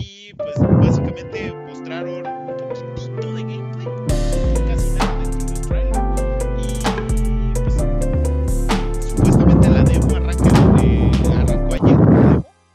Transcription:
0.39 2.23 D3 medium
0.39 2.23 C4 medium
0.39 2.23 F4 medium
0.39 0.61 D5 medium
0.63 0.85 C5 medium
0.86 1.30 B4 medium
1.33 1.98 A4 medium
2.01 2.23 C5 medium
2.25 4.08 B2 medium
2.25 4.08 A3 medium
2.25 4.08 G4 medium
2.25 2.46 G5 medium
2.48 2.70 C5 medium
2.70 3.14 B4 medium
3.17 3.82 A4 medium
3.86 4.08 B4 medium
4.07 4.43 D1 loud
4.07 5.89 D3 medium
4.07 5.92 D3 medium
4.07 5.90 C4 medium
4.07 5.92 C4 medium
4.07 5.92 F4 medium
4.07 4.31 D5 medium
4.07 closed hi-hat medium
4.07 crash loud
4.12 5.92 F4 medium
4.33 4.54 C5 medium
4.33 closed hi-hat medium
4.44 4.77 A1 loud
4.55 4.99 B4 medium
4.55 closed hi-hat medium
4.78 5.67 D1 loud
4.78 open hi-hat medium
5.01 5.67 A4 medium
5.01 snare loud
5.01 clap loud
5.01 closed hi-hat medium
5.25 closed hi-hat soft
5.32 closed hi-hat medium
5.40 closed hi-hat medium
5.48 closed hi-hat medium
5.55 closed hi-hat medium
5.63 closed hi-hat medium
5.71 7.05 G1 loud
5.71 5.92 C5 medium
5.91 7.77 B2 medium
5.91 7.73 A3 medium
5.91 7.77 A3 medium
5.91 7.75 B3 medium
5.91 7.77 G4 medium
5.91 6.16 G5 medium
5.91 closed hi-hat medium
5.96 7.76 G4 medium
6.17 6.39 C5 medium
6.17 closed hi-hat medium
6.40 6.84 B4 medium
6.40 closed hi-hat medium
6.63 closed hi-hat soft
6.69 closed hi-hat medium
6.75 closed hi-hat medium
6.81 closed hi-hat medium
6.85 7.51 A4 medium
6.85 snare loud
6.85 clap loud
6.85 closed hi-hat medium
6.98 cross-stick loud
7.09 7.65 F1 loud
7.09 closed hi-hat medium
7.17 closed hi-hat medium
7.25 closed hi-hat soft
7.55 7.77 B4 medium
7.55 closed hi-hat medium
7.67 7.78 G1 loud
7.76 8.12 D1 loud
7.76 9.13 D3 medium
7.76 9.61 D3 medium
7.76 9.14 C4 medium
7.76 9.61 C4 medium
7.76 9.61 F4 medium
7.76 8.00 D5 medium
7.76 closed hi-hat medium
7.81 9.16 F4 medium
8.01 8.23 C5 medium
8.01 closed hi-hat medium
8.13 8.47 D2 loud
8.24 8.68 B4 medium
8.24 closed hi-hat medium
8.48 9.37 D1 loud
8.48 open hi-hat medium
8.70 9.36 A4 medium
8.70 snare loud
8.70 clap loud
8.70 closed hi-hat medium
8.94 closed hi-hat soft
9.02 closed hi-hat medium
9.09 closed hi-hat medium
9.16 9.63 D3 medium
9.16 9.63 C4 soft
9.16 9.64 F4 medium
9.16 closed hi-hat medium
9.25 closed hi-hat medium
9.33 closed hi-hat medium
9.40 9.85 C2 loud
9.40 9.61 C5 medium
9.61 10.98 C3 medium
9.61 11.46 E3 medium
9.61 10.99 G3 medium
9.61 11.78 C4 medium
9.61 11.46 G4 medium
9.61 9.84 C5 medium
9.61 closed hi-hat medium
9.66 11.00 E4 medium
9.86 10.75 C2 loud
9.86 10.08 B4 medium
9.86 closed hi-hat medium
9.94 closed hi-hat medium
10.02 closed hi-hat medium
10.09 10.53 A4 medium
10.09 closed hi-hat medium
10.32 closed hi-hat medium
10.38 closed hi-hat medium
10.44 closed hi-hat medium
10.50 closed hi-hat medium
10.55 11.21 G4 medium
10.55 snare loud
10.55 clap medium
10.55 closed hi-hat medium
10.78 11.34 C2 loud
10.78 closed hi-hat medium
11.00 11.47 C3 medium
11.00 11.48 G3 soft
11.00 11.49 E4 medium
11.13 snare medium
11.25 11.46 B4 medium
11.25 closed hi-hat medium
11.36 11.47 C2 loud
11.45 11.78 D1 loud
11.45 11.78 D3 medium
11.45 11.78 C4 medium
11.45 11.78 F4 medium
11.45 11.70 D5 medium
11.45 closed hi-hat medium
11.50 11.78 F4 medium
11.71 11.78 C5 medium
11.71 closed hi-hat medium

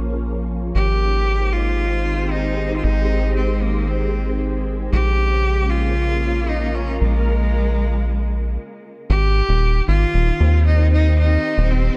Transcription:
0.00 0.72 A#1 medium
0.00 0.75 F3 medium
0.00 2.34 A#3 medium
0.00 0.75 C#4 medium
0.00 0.75 G#4 medium
0.00 0.75 C#5 medium
0.75 2.81 G#1 medium
0.75 4.92 D#3 medium
0.75 1.54 G4 loud
1.02 5.89 C5 medium
1.07 8.58 G#3 medium
1.44 6.30 C4 medium
1.44 6.18 G4 medium
1.53 2.33 F4 loud
2.32 2.76 D#4 medium
2.76 2.85 F4 medium
2.84 4.90 G#1 medium
2.84 3.35 D#4 loud
3.36 3.63 C4 medium
3.62 3.89 A#3 medium
3.88 4.40 C4 medium
4.92 6.98 A#1 medium
4.92 8.57 C#3 medium
4.92 5.72 G4 loud
5.28 8.58 A#3 medium
5.33 8.58 F4 medium
5.70 6.50 F4 loud
6.49 6.77 D#4 medium
6.49 8.58 A#4 medium
6.75 7.00 C#4 medium
7.01 8.57 A#1 medium
7.01 8.54 G#3 medium
9.10 9.42 G#1 loud
9.10 11.97 D#3 medium
9.10 9.84 G4 loud
9.49 9.81 D#1 loud
9.87 10.05 G#1 medium
9.87 11.97 C4 medium
9.87 10.62 F4 loud
10.14 10.31 D#1 medium
10.25 11.97 C5 medium
10.36 11.37 D#2 medium
10.36 11.97 G4 medium
10.66 10.90 D#4 loud
10.92 11.17 D#4 loud
11.18 11.72 D#4 loud
11.57 11.90 D#1 loud
11.70 11.97 C4 medium

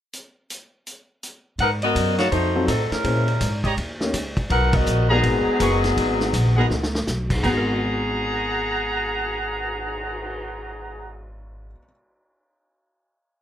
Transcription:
0.13 closed hi-hat medium
0.50 closed hi-hat medium
0.87 closed hi-hat soft
1.23 closed hi-hat medium
1.58 1.94 G#2 medium
1.58 1.71 D#4 medium
1.58 1.70 A#4 medium
1.58 1.70 B4 medium
1.58 1.71 F#5 medium
1.58 kick soft
1.58 ride medium
1.82 2.17 B3 medium
1.82 2.17 F#4 medium
1.82 2.17 A#4 medium
1.82 2.17 D#5 medium
1.82 ride soft
1.95 2.31 F#2 medium
1.95 kick soft
1.95 hi-hat pedal soft
1.95 ride medium
2.18 2.31 A#3 medium
2.18 2.31 D#4 medium
2.18 2.27 F#4 medium
2.18 2.31 F#4 medium
2.18 2.31 C#5 medium
2.18 2.27 D#5 medium
2.18 2.27 F5 medium
2.18 2.27 A5 medium
2.18 snare soft
2.18 ride soft
2.31 2.67 F2 medium
2.31 2.66 A3 medium
2.31 2.66 D#4 medium
2.31 2.66 F#4 medium
2.31 2.66 C5 medium
2.31 kick soft
2.31 ride medium
2.56 2.67 F#3 medium
2.56 2.67 C4 medium
2.56 2.67 D#4 medium
2.56 2.68 F4 medium
2.56 2.68 A4 medium
2.67 2.90 A2 medium
2.67 2.89 F#3 medium
2.67 2.89 C4 medium
2.67 2.89 D#4 medium
2.67 2.89 A4 medium
2.67 kick soft
2.67 hi-hat pedal medium
2.67 ride medium
2.91 3.65 G#3 medium
2.91 3.65 C#4 medium
2.91 3.64 E4 medium
2.91 3.65 A#4 medium
2.91 muted upright bass stroke soft
2.91 snare soft
2.91 ride soft
3.04 3.40 A#2 medium
3.04 3.25 A#3 soft
3.04 3.26 C#4 soft
3.04 3.25 E4 soft
3.04 3.25 G#4 soft
3.04 3.26 C5 soft
3.04 kick soft
3.04 ride medium
3.28 ride soft
3.41 3.76 G#2 medium
3.41 kick soft
3.41 hi-hat pedal medium
3.41 ride medium
3.64 3.73 G4 medium
3.64 3.73 C#5 medium
3.64 3.73 D#5 medium
3.64 3.73 A#5 medium
3.64 kick soft
3.64 ride soft
3.77 4.13 D#2 medium
3.77 kick soft
3.77 ride medium
4.01 4.13 A#3 medium
4.01 4.13 C#4 soft
4.01 4.13 D#4 soft
4.01 4.13 G4 medium
4.01 4.13 C#5 medium
4.01 snare medium
4.13 4.49 C#2 medium
4.13 kick soft
4.13 hi-hat pedal medium
4.13 ride medium
4.37 kick medium
4.37 ride soft
4.50 4.86 B1 medium
4.50 4.72 D#4 medium
4.50 4.72 A#4 medium
4.50 4.72 B4 medium
4.50 4.73 F#5 medium
4.50 kick soft
4.50 ride medium
4.73 5.10 B3 medium
4.73 5.11 F#4 medium
4.73 5.11 A#4 medium
4.73 5.11 D#5 loud
4.73 kick medium
4.73 ride medium
4.86 5.22 A#1 medium
4.86 hi-hat pedal medium
5.09 7.03 F#3 medium
5.09 5.58 G#3 medium
5.09 7.03 B3 medium
5.09 5.58 B3 medium
5.09 7.03 D#4 medium
5.09 5.58 D#4 medium
5.09 5.58 F#4 medium
5.09 5.57 G#4 loud
5.09 7.04 G#4 loud
5.09 5.58 A#4 medium
5.09 5.57 F#5 medium
5.09 5.57 A#5 loud
5.23 5.45 G#1 medium
5.23 kick soft
5.23 ride medium
5.47 muted upright bass stroke soft
5.59 5.96 F#1 medium
5.59 6.15 G#3 medium
5.59 6.15 B3 medium
5.59 6.16 D#4 medium
5.59 6.16 F#4 medium
5.59 5.75 G#4 medium
5.59 6.16 A#4 medium
5.59 5.75 B4 medium
5.59 5.76 F#5 medium
5.59 5.76 C#6 medium
5.59 kick soft
5.59 hi-hat pedal medium
5.59 ride medium
5.84 snare soft
5.84 ride soft
5.97 6.32 G#1 medium
5.97 kick soft
5.97 ride medium
6.20 snare soft
6.33 6.69 A#1 medium
6.33 kick soft
6.33 hi-hat pedal medium
6.33 ride medium
6.56 6.69 G#3 medium
6.56 6.70 B3 soft
6.56 6.69 D#4 soft
6.56 6.70 F#4 soft
6.56 6.66 G#4 medium
6.56 6.70 A#4 medium
6.56 6.66 B4 medium
6.56 6.66 F#5 medium
6.56 6.66 A#5 medium
6.70 7.06 C#2 medium
6.70 snare soft
6.83 snare medium
6.95 snare medium
7.07 7.43 B1 medium
7.07 snare medium
7.07 hi-hat pedal medium
7.30 11.65 G#2 medium
7.30 kick medium
7.30 crash medium
7.38 11.72 G#3 soft
7.43 11.73 G#1 medium
7.43 11.78 B3 medium
7.43 11.19 G#4 loud
7.43 11.19 F#5 medium
7.43 11.19 A#5 loud
7.43 kick medium
7.43 crash medium
7.51 11.84 F#4 soft
7.57 11.90 A#4 medium
7.68 cymbal swell soft

